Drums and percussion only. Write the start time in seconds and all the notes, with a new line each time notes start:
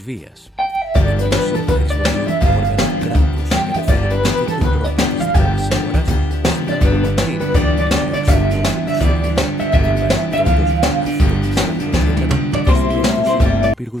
0.95 kick, closed hi-hat
1.19 closed hi-hat
1.32 snare, closed hi-hat
1.55 closed hi-hat
1.68 kick, closed hi-hat
1.91 closed hi-hat
2.05 snare, closed hi-hat
2.28 closed hi-hat
2.42 kick, closed hi-hat
2.64 closed hi-hat
2.78 snare, closed hi-hat
3.01 closed hi-hat
3.15 kick, closed hi-hat
3.38 closed hi-hat
3.51 snare, closed hi-hat
3.74 closed hi-hat
3.88 kick, closed hi-hat
4.10 closed hi-hat
4.25 snare, closed hi-hat
4.48 closed hi-hat
4.61 kick, closed hi-hat
4.85 closed hi-hat
4.98 snare, closed hi-hat
5.21 closed hi-hat
5.35 kick, closed hi-hat
5.57 closed hi-hat
5.71 snare, closed hi-hat
5.94 kick, closed hi-hat
6.08 kick, closed hi-hat
6.31 closed hi-hat
6.45 snare, closed hi-hat
6.68 closed hi-hat
6.81 kick, closed hi-hat
7.04 closed hi-hat
7.18 snare, closed hi-hat
7.41 closed hi-hat
7.54 kick, closed hi-hat
7.77 closed hi-hat
7.91 snare, closed hi-hat
8.14 closed hi-hat
8.28 kick, closed hi-hat
8.51 closed hi-hat
8.64 snare, closed hi-hat
8.87 closed hi-hat
9.01 kick, closed hi-hat
9.24 closed hi-hat
9.37 snare, closed hi-hat
9.60 closed hi-hat
9.73 kick, closed hi-hat
9.97 closed hi-hat
10.10 snare, closed hi-hat
10.32 closed hi-hat
10.46 kick, closed hi-hat
10.69 closed hi-hat
10.83 snare, closed hi-hat
11.06 closed hi-hat
11.20 kick, closed hi-hat
11.43 closed hi-hat
11.57 snare, closed hi-hat
11.80 closed hi-hat
11.94 kick, snare
12.17 high tom
12.31 mid tom
12.53 floor tom
12.67 kick, closed hi-hat
12.90 closed hi-hat
13.04 snare, closed hi-hat
13.26 closed hi-hat
13.40 kick, closed hi-hat
13.63 closed hi-hat